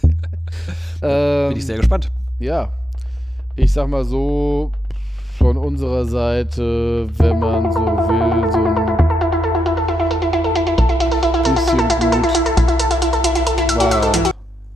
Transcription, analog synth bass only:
\new Staff \with { instrumentName = "Analog synth bass" } { \clef bass \time 4/4 \key e \minor \tempo 4 = 134 e,1 | b,,1 | g,,1 | d,1 |
e,1 | e,1 | b,,1 | b,,1 | }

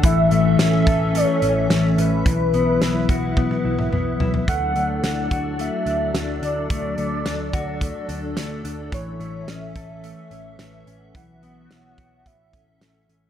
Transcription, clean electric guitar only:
\new Staff \with { instrumentName = "Clean electric guitar" } { \time 4/4 \key a \mixolydian \tempo 4 = 108 e8 a8 cis'8 a'8 a8 cis'8 a8 cis'8 | e8 b8 e'8 fis'8 b8 e'8 b8 e'8 | a8 a8 d'8 fis'8 a8 d'8 a8 d'8 | a8 a8 d'8 fis'8 a8 d'8 a8 d'8 |
e8 a8 cis'8 a'8 a8 cis'8 a8 cis'8 | e8 b8 e'8 fis'8 e8 cis'8 a8 cis'8 | }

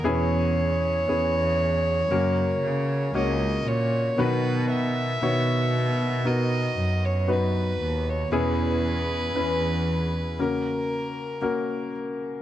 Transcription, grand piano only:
<<
  \new Staff \with { instrumentName = "Grand piano" } { \time 4/4 \key b \major \tempo 4 = 58 <b cis' e' gis'>4 <b cis' e' gis'>4 <ais cis' fis' ais'>4 <ais cis' fis' cis''>4 | <dis b fis' b'>4 <dis b fis' cis''>4 <b dis' fis' ais'>4 <b dis' fis' b'>4 | <b cis' e' gis'>4 <b cis' e' b'>4 <ais cis' fis' ais'>4 <ais cis' fis' ais'>4 | }
  \new Staff \with { instrumentName = "Grand piano" } { \clef bass \time 4/4 \key b \major b,4. r8 cis4. r8 | <b, fis>4. r2 r8 | b,4. r8 cis4. r8 | }
>>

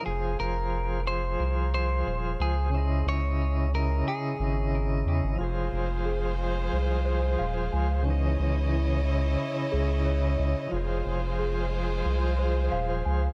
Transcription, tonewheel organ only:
\new Staff \with { instrumentName = "Tonewheel organ" } { \time 4/4 \key f \minor \tempo 4 = 90 <f f' aes' c''>4. <f f' aes' c''>2~ <f f' aes' c''>8 | <des des' fes' ees''>4. <des des' fes' ees''>4 <des des' fes' ees''>4. | <f f' aes' c''>4. <f f' aes' c''>2~ <f f' aes' c''>8 | <des fes des' ees''>4. <des des' fes' ees''>2~ <des des' fes' ees''>8 |
<f f' aes' c''>4. <f f' aes' c''>2~ <f f' aes' c''>8 | }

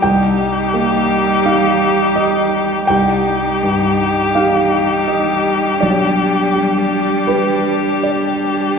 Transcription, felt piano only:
\new Staff \with { instrumentName = "Felt piano" } { \time 4/4 \key c \minor \tempo 4 = 82 << { g''2 f''4 ees''4 | g''2 f''4 ees''4 | d''2 b'4 d''4 | } \\ { c,4 bes4 <ees' g'>2 | c,4 g,4 <ees' g'>2 | b,,4 g4 <d' g'>2 | } >> }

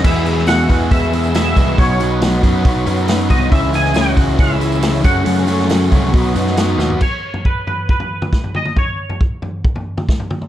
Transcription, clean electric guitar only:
\new Staff \with { instrumentName = "Clean electric guitar" } { \time 4/4 \key b \mixolydian \tempo 4 = 138 e''4 fis''4 e''4 e''4 | cis''4 r2 r8 dis''8 | e''8 gis''8 fis''4 e''4. fis''8~ | fis''4 r2. |
cis''4 b'8 b'8 b'4. dis''8 | cis''4 r2. | }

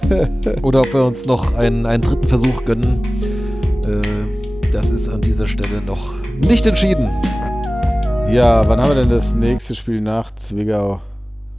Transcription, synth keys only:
\new Staff \with { instrumentName = "Synth keys" } { \time 4/4 \key gis \dorian \tempo 4 = 75 << { r4 ais'4 g'8 eis'4 fis'8 | gis'2. r4 | <ais b dis' fis' ais'>1 | } \\ { <g cis' eis'>8 r2. <gis ais eis'>8~ | <gis ais eis'>4 r4 <gis ais eis'>8 r4. | r1 | } >> }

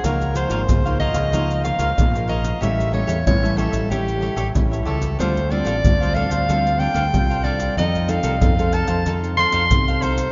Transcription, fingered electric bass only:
\new Staff \with { instrumentName = "Fingered electric bass" } { \clef bass \time 4/4 \key f \major \tempo 4 = 93 des,8. aes,,16 des,8. des,4 des,16 bes,,4 | a,,8. e,16 a,,8. a,,4 a,,16 a,,8 cis,8 | d,8. a,,16 d,8. d,4 d,16 c,4 | f,8. c,16 f,8. f,4 f,16 c,4 | }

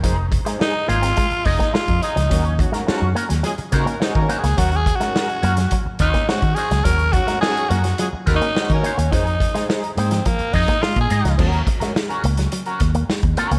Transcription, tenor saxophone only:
\new Staff \with { instrumentName = "Tenor saxophone" } { \time 4/4 \key ees \dorian \tempo 4 = 106 r4 ees'8 f'4 ees'8 f'8 ees'8~ | ees'8 r2 r8 \tuplet 3/2 { ees'8 des'8 aes'8 } | \tuplet 3/2 { ges'8 aes'8 ges'8~ } ges'4 r8 ees'8 ges'8 aes'8 | bes'8 ges'8 aes'8 ges'8~ \tuplet 3/2 { ges'8 r8 ees'8~ ees'8 des'4 } |
ees'4 r8 c'8 bes8 ees'8 \tuplet 3/2 { f'8 aes'4 } | r1 | }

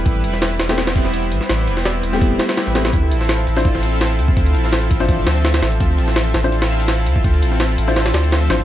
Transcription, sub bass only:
\new Staff \with { instrumentName = "Sub bass" } { \clef bass \time 4/4 \key d \minor \tempo 4 = 167 a,,8 e,,4 e,,2 a,,16 r16 | a,,8 e,,4 e,,4 r8. a,,8. | d,8 a,,4 a,,2 d,16 r16 | d,8 a,,4 a,,4 d,4 a,,8 |
d,8 a,,4 a,,2 d,16 r16 | d,8 a,,4 a,,4 d,4 a,,16 a,,16 | }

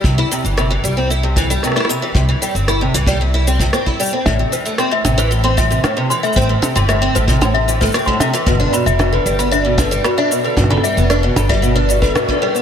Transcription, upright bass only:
\new Staff \with { instrumentName = "Upright bass" } { \clef bass \time 4/4 \key c \major \tempo 4 = 114 c,16 r8 g,,8 r16 c,4~ c,16 r4 r16 | c,16 r8 g,,8 r16 c,4~ c,16 r4 r16 | a,,16 r4 r16 a,,4~ a,,16 r4 r16 | a,,16 r8 g,,8 r16 a,,4~ a,,16 r4 r16 |
g,,16 r8 f,,8 r16 g,,4~ g,,16 r4 r16 | g,,16 r8 f,,8 r16 g,,4~ g,,16 r4 r16 | }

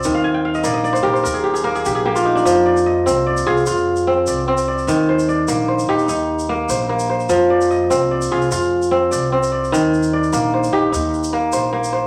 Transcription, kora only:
<<
  \new Staff \with { instrumentName = "Kora" } { \time 12/8 \key ees \major \tempo 4. = 99 << { d''8 r1 r4. | r8 d''8 ees''4 d''8 f'8 f'4. d''4 d''8~ | d''8 c''8 d''4 c''8 ees'8 ees'4. c''4 c''8~ | c''8 d''8 ees''4 d''8 f'8 f'4. d''4 d''8~ |
d''8 r8 d''4 c''8 ees'8 ees'4. c''4 c''8 | } \\ { r16 f''16 aes''16 g''16 f''16 ees''16 d''16 ees''16 d''16 c''16 bes'16 c''16 bes'16 aes'16 g'16 aes'16 bes'16 aes'16 g'16 aes'16 g'16 f'16 ees'16 d'16~ | d'16 r1 r4. r16 | r1. | r1. |
r1. | } >> }
  \new Staff \with { instrumentName = "Kora" } { \time 12/8 \key ees \major ees4 r8 bes4 g'4 r8 bes4 bes4 | f4 r8 c'4 aes'4 r8 c'4 c'4 | ees4 r8 bes4 g'4 r8 bes4 bes4 | f4 r8 c'4 aes'4 r8 c'4 c'4 |
ees4 r8 bes4 g'4 r8 bes4 bes4 | }
>>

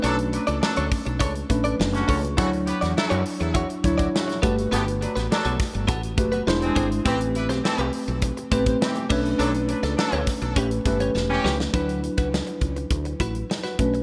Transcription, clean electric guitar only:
\new Staff \with { instrumentName = "Clean electric guitar" } { \time 4/4 \key d \major \tempo 4 = 103 <d' a' cis''>16 r8 <d' a' d''>16 r16 <d' a' cis''>16 r8 <d' a' cis''>16 r8 <d' a' d''>16 r8 <d' a' cis''>16 r16 | <e' fis' cis''>16 r8 <e' fis' d''>16 r16 <e' fis' cis''>16 r8 <e' fis' cis''>16 r8 <e' fis' d''>16 r8 <b fis' a'>16 r16 | <b fis' a'>16 r8 <b fis' b'>16 r16 <b fis' a'>16 r8 <b fis' a'>16 r8 <b fis' b'>16 r8 <d' gis' bis'>16 r16 | <c' g' b'>16 r8 <c' g' c''>16 r16 <c' g' b'>16 r4 <c' g' b'>16 <c' g' c''>16 r8 <d' a' cis''>16 r16 |
<d' a' cis''>16 r8 <d' a' d''>16 r16 <d' a' cis''>16 r8 <cis' g' b'>16 r8 <cis' g' cis''>16 r8 <cis' g' b'>16 r16 | <e' fis' b'>8 r16 <e' fis' b'>16 r4. <e' fis' b'>16 r8 <e' fis' b'>16 r8 | }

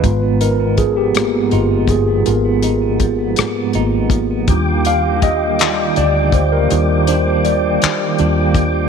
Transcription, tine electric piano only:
\new Staff \with { instrumentName = "Tine electric piano" } { \time 6/8 \key ees \major \tempo 4. = 54 << { ces''8 bes'8 aes'16 g'8. f'8 aes'8 | r2. | r8 f''8 ees''4 d''8 c''16 bes'16~ | bes'8 c''8 d''8 r4. | } \\ { <aes ces' f'>4. <bes ces' f'>8 r4 | <ces' f' bes'>8 r4. <bes ces' f'>8 r8 | <g d' f'>8 r4 <g f' d''>8 r4 | <g d' f'>8 r4. <g d' f'>8 r8 | } >> }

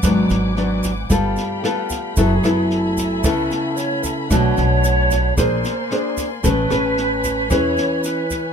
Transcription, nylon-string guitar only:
\new Staff \with { instrumentName = "Nylon-string guitar" } { \time 4/4 \key a \major \tempo 4 = 112 << { <fis b d'>4 <fis b d'>8 r8 <b f' a'>4 <b f' a'>4 | <b e' a'>8 <b e' a'>4. <b e' a'>2 | <a d' fis'>2 <d' aes' c''>8 r8 <d' aes' c''>8 r8 | <cis' gis' b'>8 <cis' gis' b'>4. <cis' gis' b'>4. r8 | } \\ { gis,2 g2 | fis2 cis2 | b,2 bes2 | a2 e2 | } >> }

